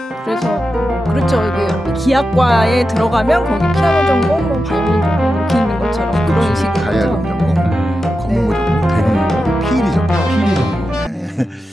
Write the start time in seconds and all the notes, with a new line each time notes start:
Already playing: C4
0.10 C3 C4 C5, high conga
0.26 F4, high conga
0.42 F3 D#4 F4 F5, high conga
0.57 A#1 C4, high conga
0.73 A#3 B3 A#4 A#5, high conga
0.89 F3 A#3 F4 F5, high conga
1.05 F1 G#3, high conga
1.21 F3 C4 C5 C6, high conga
1.36 high conga
1.53 G3 G4 G5, high conga
1.69 high conga
1.85 C2 E3 E4 E5, high conga, low conga
2.01 high conga
2.16 G3 G4 G5, high conga
2.32 F2, high conga
2.48 F3 G3 F4 F5, high conga
2.64 C3 C4 C5, high conga
2.81 A3, high conga
2.96 F3 F4 F5, high conga
3.12 A#1 C4, high conga
3.27 A#3 A#4 A#5, high conga
3.44 F3 D4 F4 F5, high conga
3.60 F1 F4, high conga
3.75 C4 G4 C5 C6, high conga
3.91 high conga
4.06 G3 G4 G5, high conga
4.23 high conga
4.38 C2 E3 E4 E5, high conga, low conga
4.54 high conga, low conga
4.70 E3 E4 G#4 G5, high conga
4.86 F2, high conga
5.02 F3 D#4 F4 F5, high conga
5.17 C3 C4 C5, high conga
5.34 D#4, high conga
5.49 F3 C4 F4 F5, high conga
5.65 A#1 A#3, high conga
5.81 G#3 A#3 A#4 A#5, high conga
5.96 F3 A#3 F4 F5, high conga
6.13 F1 G#3, high conga
6.28 G3 C4 C5 C6, high conga
6.44 high conga
6.60 G3 G4 G5, high conga
6.75 high conga
6.92 C2 E3 E4 E5, high conga, low conga
7.08 high conga, low conga
7.24 G3 G4 G5, high conga
7.40 F2, high conga
7.56 F3 F4 F5, high conga
7.71 C3 C4 C5, high conga
7.88 high conga
8.03 F3 F4 F5, high conga
8.19 A#1, high conga
8.35 A#3 A#4 A#5, high conga
8.50 F3 F4 G#4 F5, high conga
8.67 F1, high conga
8.82 C4 F4 C5 C6, high conga
8.99 C4, high conga
9.13 G3 D#4 G4 G5, high conga
9.30 C4, high conga
9.45 C2 E3 A#3 E4 E5, high conga, low conga
9.62 G#3, high conga
9.78 G3 A#3 G4 G5, high conga
9.93 F2 G#3, high conga
10.09 F3 C4 F4 C5 F5, high conga
10.25 C3 C4 C5, high conga
10.40 G3 C4 G4 C5 G5, high conga
10.56 high conga
10.72 A#1 F3 F4 F5, high conga
10.88 D4 D5 D6, high conga
11.03 high conga